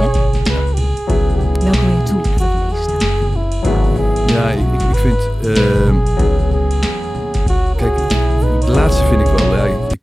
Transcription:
Already playing: B1 G#4 C#5
0.02 shaker
0.14 kick, snare, ride, shaker
0.33 snare, ride, high conga, shaker
0.45 C#2 B4, snare, hi-hat pedal, ride, shaker
0.67 shaker
0.74 G4, ride
0.78 G#4, low conga, shaker
0.97 muted upright bass stroke, ride, shaker
1.07 C#2 F#3 B3 E4, kick, ride, shaker
1.12 G#4
1.30 high conga, shaker
1.37 G4, high conga, low conga, shaker
1.44 G#4
1.61 ride, shaker
1.73 B1, snare, hi-hat pedal, ride, shaker
1.93 shaker
2.04 D#2, low conga, shaker
2.24 kick, snare, ride, shaker
2.36 E2 F#4, kick, ride, shaker
2.57 shaker
2.69 G#4, shaker
2.88 ride, high conga, shaker
3.00 F#1, snare, hi-hat pedal, ride, shaker
3.22 high conga, shaker
3.32 E4, low conga, shaker
3.52 ride, shaker
3.62 G#1 F#3 B3 E4, kick, ride, shaker
3.67 F#4 G#4
3.84 high conga, shaker
3.96 G#4, high conga, low conga, shaker
4.16 ride, shaker
4.28 C2, snare, hi-hat pedal, ride, shaker
4.48 shaker
4.57 B1 F4, low conga, shaker
4.62 F#4
4.80 kick, snare, ride, shaker
4.92 G#1 B4, kick, ride, shaker
5.11 shaker
5.24 shaker
5.43 ride, high conga, shaker
5.55 B1 B4, snare, hi-hat pedal, ride, shaker
5.76 kick, high conga, shaker
5.87 G#4, kick, low conga, shaker
6.06 ride, shaker
6.17 C#2 F#3 B3 D#4, kick, ride, shaker
6.22 G#4
6.26 C#4
6.39 high conga, shaker
6.51 G#4, high conga, low conga, shaker
6.71 ride, shaker
6.83 E2, snare, hi-hat pedal, ride, shaker
7.03 shaker
7.15 D#2, low conga, shaker
7.34 kick, snare, ride, shaker
7.46 C#2 F#4, kick, ride, shaker
7.66 shaker
7.75 F#4 A#4, shaker
7.79 G#4
7.98 ride, high conga, shaker
8.10 B1 E4, snare, hi-hat pedal, ride, shaker
8.30 high conga, shaker
8.42 D#4 B4, low conga, shaker
8.62 C#5, ride, shaker
8.73 C#2 F#3 B3 E4 G#4, kick, ride, shaker
8.78 G#4
8.93 high conga, shaker
9.06 high conga, low conga, shaker
9.26 kick, ride, shaker
9.38 B1, snare, hi-hat pedal, ride, shaker
9.58 shaker
9.71 A#1, low conga, shaker
9.90 ride

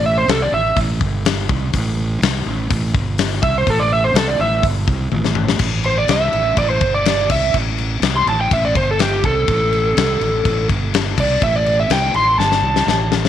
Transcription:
Already playing: A1
0.06 E5
0.18 C5
0.28 C2 A4, snare, open hi-hat
0.42 D5
0.52 A1 E5
0.76 A1, kick, open hi-hat
1.01 G1, kick
1.25 snare, open hi-hat
1.49 C2, kick
1.73 A1, kick, open hi-hat
2.22 C2, snare, open hi-hat
2.46 A1
2.70 A1, kick, open hi-hat
2.94 G1, kick
3.18 snare, open hi-hat
3.43 C2 E5, kick
3.58 C5
3.67 A1 A4, kick, open hi-hat
3.80 D5
3.93 E5
4.04 C5
4.14 C2 A4, snare, open hi-hat
4.28 D5
4.39 A1 E5
4.63 G1, kick, open hi-hat
4.87 C2, kick
5.12 A1, high tom
5.24 snare
5.35 mid tom
5.48 snare
5.59 A1, kick, crash
5.84 C5, crash
5.98 D5
6.08 C2 E5, snare, crash
6.33 A1, crash
6.57 A1 D5, kick, crash
6.70 C5
6.81 G1, kick, crash
6.94 D5
7.05 snare, crash
7.30 C2 E5, kick, crash
7.54 A1, kick, crash
7.78 crash
8.02 C2, snare, crash
8.16 C6
8.26 A1 A5, crash
8.41 G5
8.51 A1 E5, kick, crash
8.65 D5
8.75 G1 C5, kick, crash
8.91 A4
8.99 G4, snare, crash
9.24 C2 A4, kick, crash
9.48 A1, kick, crash
9.73 crash
9.97 C2, snare, crash
10.20 A1, crash
10.45 A1, kick, crash
10.69 G1, kick, crash
10.94 snare, crash
11.18 C2 D5, kick, crash
11.42 A1 E5, kick, crash
11.56 D5
11.66 crash
11.80 E5
11.90 C2 G5, snare, crash
12.14 A1 C6, crash
12.38 G1 A5, snare
12.52 snare
12.62 C2
12.76 snare
12.87 A1, snare
13.12 snare
13.25 snare

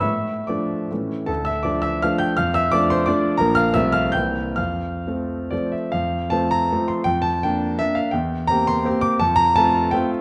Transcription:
0.00 A2 E5 E6
0.47 F3 A3 D4 D5 D6
0.91 A2 E3 A3 C#4
1.26 D2 A4 A5
1.45 E5 E6
1.63 F3 A3 D4 D5 D6
1.82 E5 E6
2.02 F3 A3 D4 F5 F6
2.18 G5 G6
2.37 F2 F5 F6
2.54 E5 E6
2.72 F3 A3 D4 D5 D6
2.90 C5 C6
3.06 F3 A3 D4 D5 D6
3.37 A#1 F3 A#3 D4 A#4 A#5
3.55 F5 F6
3.74 C2 F3 A3 C4 E5 E6
3.92 F5 F6
4.12 C2 E3 A#3 C4 G5 G6
4.56 F2 F5 F6
5.07 F3 A3 C4
5.50 F3 A3 C4 D5
5.72 E5
5.92 F2 F5
6.30 F3 A3 C4 A5
6.51 A#5
6.72 F3 A3 C4
6.88 C6
7.04 F2 G5
7.22 A5
7.43 A#3 D4 G5
7.79 A#3 D4 E5
7.95 F5
8.11 E2 G5
8.47 A#3 C4 G4 A#5
8.67 C6
8.85 A#3 C4 G4
9.01 D6
9.20 F2 A5
9.36 A#5
9.56 A3 C4 F4 A5
9.91 A3 C4 F4 G5

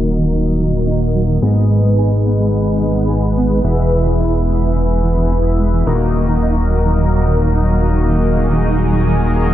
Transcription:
Already playing: D#1 D#3 F#3 A#3 D#4 F#4 A#4 D#5
0.04 F#3
0.17 D#3
0.31 D#3
0.59 D#3
0.73 D#3
0.87 D#4
1.15 F#3
1.28 D#3
1.42 G#1 G#2 G#3 B3 D#4 G#4 B4 D#5
1.70 G#3
1.84 G#3
1.98 G#4
2.26 B3
2.40 G#3
2.53 G#3
2.81 G#3
2.95 G#3
3.09 G#4
3.37 B3
3.51 G#3
3.65 E1 E3 B3 E4 G#4 B4 E5
3.92 E3
4.06 E3
4.20 E4
4.48 G#3
4.62 E3
4.76 E3
5.04 E3
5.17 E3
5.31 E4
5.59 G#3
5.73 E3
5.87 D#1 D#3 F#3 A#3 D#4 F#4 A#4 D#5
6.15 D#3
6.29 D#3
6.42 D#4
6.70 F#3
6.84 D#3
6.98 D#3
7.26 D#3
7.40 D#3
7.54 D#4
7.81 F#3
7.95 D#3
8.09 D#3 G#4
8.37 D#3
8.51 D#3
8.65 D#4
8.92 F#3
9.06 D#3
9.20 D#3
9.48 D#3

